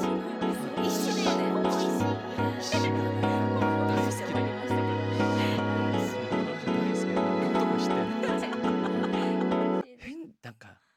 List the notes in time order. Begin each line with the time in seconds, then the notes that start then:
Already playing: A3 B3 F#4 G#5
0.03 F#3 B3 C#4 E4 G#4 A4 D#5
0.41 F#3 B3 C#4 E4 G#4 A4
0.76 F#3 B3 C#4 E4 G#4 A4
1.26 F#3 B3 C#4 E4 G#4 A4
1.64 F#3 B3 C#4 E4 G#4 A4
1.99 G#2 B3 C#4 D#4 F#4 A#4 B4 C#5 A#5
2.38 G#2 B3 C#4 D#4 F#4 A#4
2.73 G#2 B3 C#4 D#4 F#4 A#4
3.22 G#2 B3 C#4 D#4 F#4 A#4
3.61 G#2 B3 C#4 D#4 F#4 A#4
3.96 G#2 B3 C#4 D#4 F#4 A#4 D#5
4.34 G#2 B3 C#4 D#4 F#4 A#4
4.70 G#2 B3 C#4 D#4 F#4 A#4
5.19 G#2 B3 C#4 D#4 F#4 A#4
5.57 G#2 B3 C#4 D#4 F#4 A#4
5.93 F#3 A3 B3 C#4 E4 F#4 G#4 A4 E5 G#5
6.31 F#3 B3 C#4 E4 G#4 A4
6.67 F#3 B3 C#4 E4 G#4 A4
7.16 F#3 B3 C#4 E4 G#4 A4
7.54 F#3 B3 C#4 E4 G#4 A4
7.89 F#3 B3 C#4 E4 G#4 A4
8.28 F#3 B3 C#4 E4 G#4 A4
8.63 F#3 B3 C#4 E4 G#4 A4
9.13 F#3 B3 C#4 E4 G#4 A4
9.51 F#3 B3 C#4 E4 G#4 A4